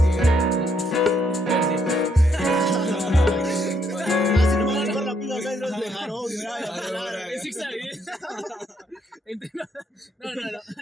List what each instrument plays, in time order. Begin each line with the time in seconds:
Already playing: hollow-body jazz guitar F#3 B3 D#4 A#4
0.12 cabasa
0.19 hollow-body jazz guitar F#3 B3
0.23 hollow-body jazz guitar D#4 A#4, kick, cabasa
0.40 cabasa
0.52 cabasa
0.67 cabasa
0.79 cabasa
0.91 hollow-body jazz guitar F#3 B3 D#4 B4, cabasa
1.06 cross-stick, cabasa
1.34 cabasa
1.46 hollow-body jazz guitar F#3 B3 D#4, cabasa
1.50 hollow-body jazz guitar A#4
1.62 cabasa
1.77 cabasa
1.86 hollow-body jazz guitar F#3 B3 D#4, cabasa
1.90 hollow-body jazz guitar A#4
2.05 cabasa
2.16 kick, cabasa
2.32 cabasa
2.39 hollow-body jazz guitar F#3 C#4
2.44 hollow-body jazz guitar D#4 B4, cabasa
2.60 cabasa
2.72 cabasa
2.88 cabasa
3.00 cabasa
3.10 hollow-body jazz guitar F#3 C#4
3.14 hollow-body jazz guitar D#4 B4, kick, cabasa
3.27 cross-stick, cabasa
3.55 cabasa
3.70 cabasa
3.82 cabasa
3.98 cabasa
4.06 hollow-body jazz guitar G#3 F4 F#4, cabasa
4.10 hollow-body jazz guitar C#5
4.25 cabasa
4.29 hollow-body jazz guitar G#3
4.34 hollow-body jazz guitar F4 F#4, kick
4.41 hollow-body jazz guitar C#5